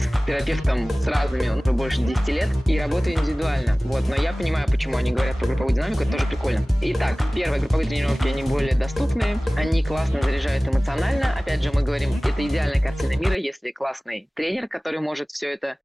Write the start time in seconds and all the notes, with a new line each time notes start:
0.02 A#2, open hi-hat
0.14 C3, kick, snare, clap, closed hi-hat
0.27 C3, snare
0.39 G1 C3, closed hi-hat, open hi-hat
0.52 D#3, closed hi-hat
0.64 C3, kick, closed hi-hat
0.77 D#3, closed hi-hat
0.89 C2 C3, cross-stick, closed hi-hat, open hi-hat
1.03 C3, closed hi-hat
1.14 G3, kick, snare, clap, closed hi-hat
1.28 C2, snare, closed hi-hat
1.40 A#1 C3, cross-stick, closed hi-hat, open hi-hat
1.53 C4
1.65 G3, kick, closed hi-hat
1.78 D#3, snare, closed hi-hat
1.91 C2 C3, closed hi-hat, open hi-hat
2.03 C4
2.16 G3, kick, snare, clap, closed hi-hat
2.28 C2, snare
2.41 C2 C3, closed hi-hat, open hi-hat
2.53 C3, closed hi-hat
2.66 G3, kick, closed hi-hat
2.79 A#2, snare, closed hi-hat
2.91 C2 C3, cross-stick, open hi-hat
3.04 C4, snare, closed hi-hat
3.16 D#4, kick, snare, clap, closed hi-hat
3.29 C2, snare, closed hi-hat
3.42 A#1 C3, closed hi-hat, open hi-hat
3.55 C3, snare
3.67 A#2, kick, closed hi-hat
3.80 A#2, closed hi-hat
3.92 C2 C3, closed hi-hat, open hi-hat
4.05 C4, open hi-hat
4.17 C3, kick, snare, clap, closed hi-hat
4.30 G3, snare
4.42 C2 C3, closed hi-hat, open hi-hat
4.56 C3, closed hi-hat
4.68 C3, kick, closed hi-hat
4.81 D#3, closed hi-hat
4.93 C2 C3, cross-stick, closed hi-hat, open hi-hat
5.06 C3, closed hi-hat
5.18 G3, kick, snare, clap, closed hi-hat
5.31 C2, snare, closed hi-hat
5.43 A#1 C3, cross-stick, closed hi-hat, open hi-hat
5.56 C4
5.69 G3, kick, closed hi-hat
5.82 D#3, snare, closed hi-hat
5.94 C2 C3, closed hi-hat, open hi-hat
6.07 C4
6.19 G3, kick, snare, clap, closed hi-hat
6.32 C2, snare
6.44 C2 C3, closed hi-hat, open hi-hat
6.57 C3, closed hi-hat
6.69 G3, kick, closed hi-hat
6.82 A#2, snare, closed hi-hat
6.95 C2 C3, cross-stick, open hi-hat
7.07 C4, snare, closed hi-hat
7.20 D#4, kick, snare, clap, closed hi-hat
7.33 C2, snare, closed hi-hat
7.45 A#1 C3, closed hi-hat, open hi-hat
7.58 C3, snare
7.70 A#2, kick, snare, closed hi-hat
7.83 A#2, snare, closed hi-hat
7.95 C2 C3, closed hi-hat, open hi-hat
8.08 C3, snare, closed hi-hat, open hi-hat
8.20 C4, kick, snare, clap, closed hi-hat
8.27 snare, closed hi-hat
8.34 C3, snare, closed hi-hat
8.39 snare, closed hi-hat
8.46 G1 C3, closed hi-hat, open hi-hat
8.59 C3, snare, closed hi-hat
8.71 C3, kick, closed hi-hat
8.84 D#3, closed hi-hat
8.96 C2 C3, cross-stick, closed hi-hat, open hi-hat
9.09 C3, closed hi-hat
9.21 G3, kick, snare, clap, closed hi-hat
9.34 C2, snare, closed hi-hat
9.47 A#1 C3, cross-stick, closed hi-hat, open hi-hat
9.60 C4
9.72 G3, kick, closed hi-hat
9.85 D#3, snare, closed hi-hat
9.97 C2 C3, closed hi-hat, open hi-hat
10.10 C4
10.22 G3, kick, snare, clap, closed hi-hat
10.35 C2, snare
10.48 C2 C3, closed hi-hat, open hi-hat
10.60 C3, closed hi-hat
10.73 G3, kick, closed hi-hat
10.85 A#2, snare, closed hi-hat
10.98 C2 C3, cross-stick, open hi-hat
11.11 C4, snare, closed hi-hat
11.23 D#4, kick, snare, clap, closed hi-hat
11.36 C2, snare, closed hi-hat
11.48 A#1 C3, closed hi-hat, open hi-hat
11.61 C3, snare
11.73 A#2, kick, closed hi-hat
11.87 A#2, closed hi-hat
11.99 C2 C3, closed hi-hat, open hi-hat
12.12 C4, open hi-hat
12.24 C3, kick, snare, clap, closed hi-hat
12.37 G3, snare
12.49 C2 C3, closed hi-hat, open hi-hat
12.62 C3, closed hi-hat
12.75 C3, kick, closed hi-hat
12.87 D#3, closed hi-hat
12.99 C2 C3, cross-stick, closed hi-hat, open hi-hat
13.13 C3, closed hi-hat
13.25 G3, kick, snare, clap, closed hi-hat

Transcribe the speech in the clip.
терапевтом с разными уже больше 10 лет и работаю индивидуально. Вот. Но я понимаю, почему они говорят про групповую динамику, это тоже прикольно. Итак, первые групповые тренировки, они более доступные, они классно заряжают эмоционально. Опять же, мы говорим, это идеальная картина мира, если классный тренер, который может все это